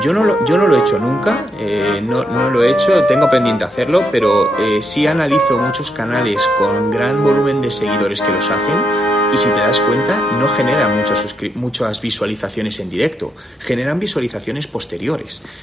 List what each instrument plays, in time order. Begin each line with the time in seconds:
Already playing: accordion G#2
0.17 accordion G#3 C4 D#4, flugelhorn A#4
0.46 accordion C#3, flugelhorn G#4
0.73 accordion G#3 C#4 D#4
0.99 accordion G#2, flugelhorn F4
1.25 accordion G#3 C#4 D#4, flugelhorn D#4
1.52 accordion D#3
1.79 accordion G3 A#3 D#4
2.08 accordion A#2, flugelhorn A#4
2.33 accordion G3 A#3 D#4, flugelhorn C5
2.60 accordion G2, flugelhorn D5
2.88 accordion G3 B3 D4
3.14 accordion G2, flugelhorn E5
3.40 accordion G3 B3 D4, flugelhorn E5
3.70 accordion C3
3.96 accordion G3 C4 E4
4.21 accordion G2, flugelhorn C#5
4.51 accordion G3 C4 E4, flugelhorn C5
4.78 accordion F2
5.04 accordion G#3 C4 F4
5.31 accordion C3, flugelhorn C#5
5.57 accordion G#3 C4 F4, flugelhorn C5
5.85 accordion D#3
6.11 accordion G3 A#3 D#4
6.36 accordion A#2, flugelhorn C5
6.64 accordion G3 A#3 D#4, flugelhorn A#4
6.92 accordion G#2, flugelhorn G#4
7.22 accordion G#3 C4 D#4
7.53 accordion G#2
7.84 accordion G#3 C4 D#4
8.17 accordion G#3 C4 D#4, flugelhorn G#4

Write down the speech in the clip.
Yo no lo, yo no lo he hecho nunca, eh, no, no, lo he hecho, tengo pendiente hacerlo, pero eh, sí analizo muchos canales con gran volumen de seguidores que los hacen y si te das cuenta, no generan muchas visualizaciones en directo, generan visualizaciones posteriores.